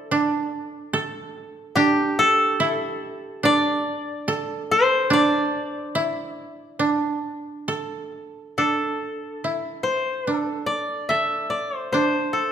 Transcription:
0.00 0.11 D4 medium
0.00 1.53 E4 medium
0.00 0.94 A4 medium
0.00 0.11 C5 medium
0.00 0.43 D5 medium
0.11 1.76 D4 medium
0.93 2.84 A4 medium
1.75 3.43 D4 medium
1.75 3.79 G4 medium
2.19 4.09 A4 loud
2.60 4.86 E4 medium
3.43 5.10 D4 medium
3.43 5.05 D5 loud
4.28 6.18 A4 medium
4.71 6.43 C5 medium
5.10 6.79 D4 medium
5.10 7.66 D5 medium
5.95 8.21 E4 medium
6.79 8.58 D4 medium
7.68 9.58 A4 medium
8.58 10.27 D4 medium
8.58 10.37 A4 medium
9.44 11.71 E4 medium
9.83 10.37 C5 medium
10.27 11.93 D4 medium
10.37 11.55 A4 medium
10.66 11.50 D5 medium
11.09 12.52 A4 medium
11.09 12.52 E5 medium
11.50 11.76 D5 medium
11.76 11.93 C5 medium
11.93 12.52 D4 medium
11.93 12.52 C5 medium
12.33 12.52 A4 medium

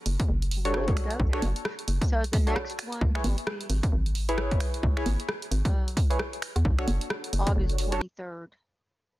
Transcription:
0.06 0.17 F#1 medium
0.06 open hi-hat loud
0.20 kick loud
0.20 closed hi-hat medium
0.29 0.94 F#1 medium
0.42 closed hi-hat soft
0.51 open hi-hat loud
0.65 1.30 D4 medium
0.65 1.30 F#4 medium
0.65 1.30 A4 medium
0.65 1.30 C#5 medium
0.65 closed hi-hat medium
0.74 cross-stick loud
0.88 kick loud
0.88 closed hi-hat soft
0.97 finger snap medium
0.97 open hi-hat loud
1.10 closed hi-hat medium
1.20 1.30 B1 loud
1.20 kick loud
1.33 1.41 D4 medium
1.33 1.41 F#4 medium
1.33 1.41 A4 medium
1.33 1.41 C#5 loud
1.33 finger snap medium
1.42 1.53 F#1 loud
1.42 open hi-hat loud
1.42 high conga medium
1.56 closed hi-hat medium
1.65 cross-stick loud
1.79 closed hi-hat soft
1.88 1.99 F#1 medium
1.88 open hi-hat loud
2.01 kick loud
2.01 closed hi-hat medium
2.24 closed hi-hat medium
2.33 kick loud
2.33 open hi-hat loud
2.47 2.55 D4 medium
2.47 2.55 F#4 medium
2.47 2.55 A4 medium
2.47 2.55 C#5 medium
2.47 closed hi-hat medium
2.56 cross-stick loud
2.70 closed hi-hat soft
2.79 finger snap medium
2.79 open hi-hat loud
2.92 closed hi-hat medium
3.01 3.12 C#2 medium
3.01 kick loud
3.15 3.23 E4 medium
3.15 3.23 G#4 medium
3.15 3.23 B4 medium
3.15 3.23 C#5 medium
3.15 finger snap medium
3.24 3.35 G#1 medium
3.24 open hi-hat loud
3.24 high conga medium
3.38 closed hi-hat medium
3.47 cross-stick loud
3.61 closed hi-hat soft
3.70 3.80 G#1 medium
3.70 open hi-hat loud
3.83 kick loud
3.83 closed hi-hat medium
3.92 4.57 G#1 medium
4.06 closed hi-hat soft
4.15 open hi-hat loud
4.29 4.94 E4 medium
4.29 4.94 G#4 medium
4.29 4.94 B4 medium
4.29 4.94 C#5 medium
4.29 closed hi-hat medium
4.38 cross-stick loud
4.51 kick loud
4.51 closed hi-hat soft
4.60 finger snap medium
4.60 open hi-hat loud
4.74 closed hi-hat medium
4.83 4.94 C#2 loud
4.83 kick loud
4.97 5.05 E4 medium
4.97 5.05 G#4 medium
4.97 5.05 B4 medium
4.97 5.05 C#5 loud
4.97 finger snap medium
5.06 5.17 G#1 medium
5.06 open hi-hat medium
5.06 high conga medium
5.20 closed hi-hat medium
5.29 cross-stick loud
5.42 closed hi-hat soft
5.51 5.62 G#1 medium
5.51 open hi-hat medium
5.65 kick loud
5.65 closed hi-hat medium
5.88 closed hi-hat soft
5.97 kick loud
5.97 open hi-hat loud
6.10 6.18 E4 medium
6.10 6.18 G#4 medium
6.10 6.18 B4 medium
6.10 6.18 C#5 medium
6.10 closed hi-hat medium
6.19 cross-stick loud
6.33 closed hi-hat soft
6.42 finger snap medium
6.42 open hi-hat loud
6.56 6.63 E2 medium
6.56 closed hi-hat medium
6.65 6.76 B1 loud
6.65 8.02 D4 medium
6.65 8.02 F#4 medium
6.65 8.02 A4 medium
6.65 8.02 C#5 medium
6.65 kick loud
6.79 6.87 D4 medium
6.79 6.87 F#4 medium
6.79 6.87 A4 medium
6.79 6.87 C#5 medium
6.79 finger snap medium
6.88 6.98 F#1 medium
6.88 open hi-hat medium
6.88 high conga medium
7.01 closed hi-hat medium
7.10 cross-stick loud
7.24 closed hi-hat soft
7.33 7.44 F#1 medium
7.33 open hi-hat medium
7.47 kick loud
7.47 closed hi-hat medium
7.56 8.02 F#1 loud
7.69 closed hi-hat medium
7.78 open hi-hat loud
7.92 8.02 D4 medium
7.92 8.02 F#4 medium
7.92 8.02 A4 medium
7.92 8.02 C#5 loud
7.92 8.02 A5 medium
7.92 closed hi-hat medium

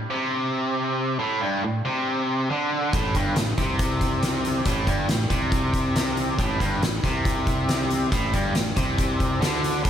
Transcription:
0.10 1.19 C3 loud
1.19 1.41 A2 loud
1.41 1.62 G2 medium
1.64 1.81 A2 medium
1.85 2.49 C3 medium
2.50 2.93 D3 loud
2.93 3.13 A1 medium
2.93 3.14 A2 loud
2.93 kick loud
2.93 closed hi-hat medium
3.15 3.35 G1 medium
3.15 3.36 G2 medium
3.15 kick medium
3.15 closed hi-hat medium
3.36 3.57 A1 medium
3.36 3.54 A2 medium
3.36 snare medium
3.36 closed hi-hat medium
3.58 4.62 C2 medium
3.58 4.65 C3 loud
3.58 kick medium
3.58 closed hi-hat medium
3.79 kick loud
3.79 closed hi-hat medium
4.01 kick medium
4.01 closed hi-hat medium
4.23 snare medium
4.23 closed hi-hat medium
4.45 closed hi-hat medium
4.65 4.86 A1 medium
4.65 4.87 A2 medium
4.65 kick medium
4.65 closed hi-hat medium
4.87 5.07 G1 medium
4.87 5.08 G2 loud
4.87 kick medium
4.87 closed hi-hat medium
5.08 5.29 A1 medium
5.08 5.26 A2 medium
5.08 snare loud
5.08 closed hi-hat medium
5.30 6.34 C2 medium
5.30 6.38 C3 loud
5.30 kick medium
5.30 closed hi-hat medium
5.52 kick loud
5.52 closed hi-hat medium
5.74 kick medium
5.74 closed hi-hat medium
5.96 snare loud
5.96 closed hi-hat medium
6.17 closed hi-hat medium
6.38 6.59 A1 medium
6.38 6.60 A2 loud
6.38 kick loud
6.38 closed hi-hat medium
6.60 6.80 G1 medium
6.60 6.81 G2 loud
6.60 kick medium
6.60 closed hi-hat medium
6.82 7.02 A1 medium
6.82 6.99 A2 medium
6.82 snare medium
6.82 closed hi-hat medium
7.03 8.07 C2 medium
7.03 8.11 C3 loud
7.03 kick medium
7.03 closed hi-hat medium
7.25 kick loud
7.25 closed hi-hat medium
7.47 kick medium
7.47 closed hi-hat medium
7.69 snare loud
7.69 closed hi-hat medium
7.91 closed hi-hat medium
8.12 8.32 A1 medium
8.12 8.33 A2 medium
8.12 kick loud
8.12 closed hi-hat medium
8.33 8.53 G1 medium
8.33 8.54 G2 loud
8.33 kick medium
8.33 closed hi-hat medium
8.55 8.75 A1 medium
8.55 8.72 A2 medium
8.55 snare medium
8.55 closed hi-hat medium
8.76 9.38 C2 medium
8.76 9.41 C3 loud
8.76 kick medium
8.76 closed hi-hat medium
8.98 kick loud
8.98 closed hi-hat medium
9.20 kick medium
9.20 closed hi-hat medium
9.41 9.82 D2 medium
9.41 9.83 D3 medium
9.41 snare medium
9.41 closed hi-hat medium
9.64 closed hi-hat medium
9.84 9.89 A1 medium
9.84 9.89 A2 loud
9.84 kick loud
9.84 closed hi-hat medium

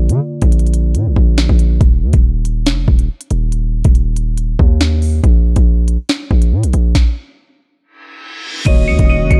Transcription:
0.00 0.11 A#1 loud
0.00 1.76 D3 medium
0.00 1.77 A#3 medium
0.00 1.77 F4 medium
0.00 1.77 D5 medium
0.09 0.20 D3 loud
0.09 closed hi-hat medium
0.42 0.97 A#1 loud
0.42 kick medium
0.42 closed hi-hat medium
0.52 closed hi-hat medium
0.59 closed hi-hat medium
0.66 closed hi-hat soft
0.74 closed hi-hat medium
0.95 1.08 A#2 loud
0.95 closed hi-hat medium
1.06 1.16 A#1 loud
1.16 1.48 A#1 loud
1.16 kick medium
1.38 snare loud
1.38 closed hi-hat medium
1.49 1.79 A#1 loud
1.49 kick medium
1.59 closed hi-hat medium
1.81 2.04 D#1 loud
1.81 kick loud
1.81 closed hi-hat medium
2.02 2.13 D#2 loud
2.13 2.68 D#1 loud
2.13 kick loud
2.13 closed hi-hat medium
2.45 closed hi-hat medium
2.66 2.87 F1 loud
2.66 snare loud
2.66 closed hi-hat medium
2.88 3.08 D#1 loud
2.88 kick medium
2.99 closed hi-hat medium
3.21 closed hi-hat medium
3.31 3.83 D#1 loud
3.31 closed hi-hat medium
3.52 closed hi-hat medium
3.84 4.56 D#1 loud
3.84 kick loud
3.84 closed hi-hat medium
3.95 closed hi-hat medium
4.16 closed hi-hat medium
4.38 closed hi-hat medium
4.59 5.21 D#2 loud
4.59 kick medium
4.81 snare loud
4.81 closed hi-hat medium
5.02 open hi-hat medium
5.24 5.55 A#1 loud
5.24 kick loud
5.24 closed hi-hat medium
5.56 5.98 A#1 loud
5.56 kick loud
5.56 closed hi-hat medium
5.88 closed hi-hat medium
6.09 snare loud
6.09 closed hi-hat medium
6.31 6.54 A#1 loud
6.31 kick medium
6.42 closed hi-hat medium
6.52 6.65 A#2 loud
6.63 6.73 A#1 loud
6.63 closed hi-hat medium
6.73 6.94 A#1 loud
6.73 closed hi-hat medium
6.95 kick loud
6.95 snare medium
7.81 reverse cymbal medium
8.65 8.89 D#1 loud
8.65 9.39 D#3 medium
8.65 9.39 A#3 medium
8.65 9.39 C#4 medium
8.65 9.39 F#4 medium
8.65 9.39 C#5 medium
8.65 9.39 D#5 loud
8.65 8.85 D#7 medium
8.65 kick loud
8.65 closed hi-hat medium
8.65 crash loud
8.65 impact medium
8.88 8.99 D#2 loud
8.88 9.06 C#7 medium
8.99 9.22 D#1 loud
8.99 kick loud
8.99 closed hi-hat medium
9.10 9.28 D#7 medium
9.21 9.30 F1 loud
9.30 9.39 F#1 loud
9.30 9.39 C#7 medium
9.30 kick loud
9.30 closed hi-hat medium

